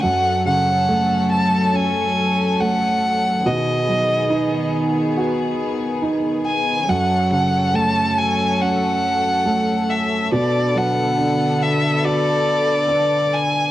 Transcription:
X:1
M:4/4
L:1/8
Q:1/4=70
K:F#m
V:1 name="Violin"
f f2 a g2 f2 | ^d3 z4 g | f f a g f3 e | d f2 e d3 g |]
V:2 name="String section"
[F,CA]8 | [^D,B,G]8 | [F,CA]8 | [D,B,A]8 |]
V:3 name="Grand piano"
F,, C, A,2 C2 A,2 | B,, F, ^D2 F2 D2 | F,, C, A,2 C2 A,2 | B,, F, D2 F2 D2 |]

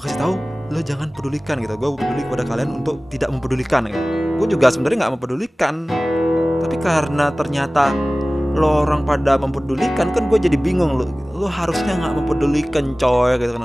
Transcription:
X:1
M:4/4
L:1/8
Q:1/4=123
K:Dmix
V:1 name="Nylon-string guitar" clef=bass
[D,A,CF]4 z4 | [^C,E,^A,^CF]4 z4 | [B,,E,G,B,E]4 z4 | [K:E] [B,,E,G,B,E]8 |
[C,^E,G,C^E]8 | [C,F,^A,CF]8 | [B,,E,G,B,E]4 z4 |]
V:2 name="Double bass" clef=bass
A,,,4 G,,,4 | F,,,4 B,,,4 | E,,4 z4 | [K:E] E,,8 |
C,,8 | C,,8 | B,,,4 B,,,4 |]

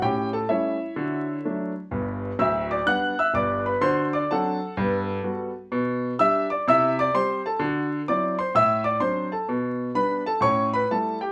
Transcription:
X:1
M:4/4
L:1/8
Q:"Swing" 1/4=127
K:Glyd
V:1 name="Grand piano"
[Gg] [Aa] [Ece]4- [Ece] z | z2 [ee'] [dd'] [ff'] [ee'] [dd'] [Bb] | [=c=c'] [dd'] [Afa]4- [Afa] z | [K:G] z2 [ee'] [dd'] [ee'] [dd'] [cc'] [Aa] |
z2 [dd'] [cc'] [ee'] [dd'] [cc'] [Aa] | z2 [Bb] [Aa] [^c^c'] [Bb] [Aa] [Gg] |]
V:2 name="Grand piano"
[A,,C]2 [G,A,C]2 [D,F]2 [F,A,D]2 | [G,,,G,,]2 [D,,,D,,]2 [G,B,D]2 [G,,,G,,]2 | [D,F]2 [F,=CD]2 [G,,B,]2 [G,B,F]2 | [K:G] B,,2 [G,DG]2 [C,E]2 [G,CG]2 |
[D,F]2 [F,CE]2 A,,2 [F,CD]2 | B,,2 [G,B,D]2 [A,,^C]2 [G,A,E]2 |]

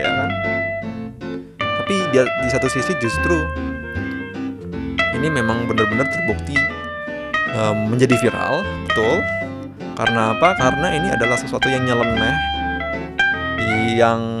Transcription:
X:1
M:4/4
L:1/16
Q:"Swing" 1/4=154
K:C
V:1 name="Pedal steel guitar"
f2 e6 z8 | d2 d4 e4 d4 c2- | c12 z4 | z2 e2 c6 _e2 =e4 |
z2 e2 d6 _e2 =e4 | z2 e2 c6 _e2 =e4 | z6 g2 _e2 f2 g4- | g2 e2 z2 g2 _e2 =e2 g4- |
g2 e2 z2 g2 _e2 =e2 ^f4 |]
V:2 name="Steel-string acoustic guitar"
[E,A,CFA]2 z2 [E,A,CFA] z3 [E,A,CFA]2 z2 [E,A,CFA] z3 | [D,F,B,DG]2 z2 [D,F,B,DG] z3 [D,F,B,DG]2 z2 [D,F,B,DG] z3 | [C,G,B,EG]2 z2 [C,G,B,EG] z3 [C,G,B,EG]2 z2 [C,G,B,EG] z3 | [C,E,A,EA]2 z2 [C,E,A,EA] z3 [C,E,A,EA]2 z2 [C,E,A,EA] z3 |
[E,B,D^G]2 z2 [E,B,DG] z3 [E,B,DG]2 z2 [E,B,DG] z3 | [E,G,CEA]2 z2 [E,G,CEA] z3 [E,G,CEA]2 z2 [E,G,CEA] z3 | [C,F,CDG]2 z2 [C,F,CDG] z3 [C,F,CDG]2 z2 [C,F,CDG] z3 | [C,G,B,EG]2 z2 [C,G,B,EG] z3 [C,G,B,EG]2 z2 [C,G,B,EG] z3 |
[E,G,CEA]2 z2 [E,G,CEA] z3 [E,G,CEA]2 z2 [E,G,CEA] z3 |]
V:3 name="Upright bass" clef=bass
A,,,8 B,,,4 A,,,4 | G,,,8 D,,8 | C,,8 G,,8 | C,,8 G,,8 |
E,,8 C,,4 B,,,4 | A,,,8 E,,8 | G,,,8 D,,8 | C,,8 G,,,8 |
A,,,8 E,,,8 |]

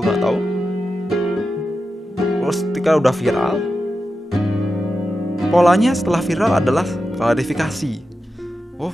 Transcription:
X:1
M:4/4
L:1/8
Q:1/4=112
K:Gb
V:1 name="Nylon-string guitar"
[G,B,FA]4 [G,B,FA] [B,FA]3 | [G,B,FA]4 [G,B,FA] [B,FA]3 | [A,,G,DE]4 [A,,G,DE]4 | [A,,G,DE]3 [G,DE] [A,,G,DE] [G,DE]3 |]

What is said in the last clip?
nggak tahu. Terus ketika udah viral polanya setelah viral adalah klarifikasi. Oh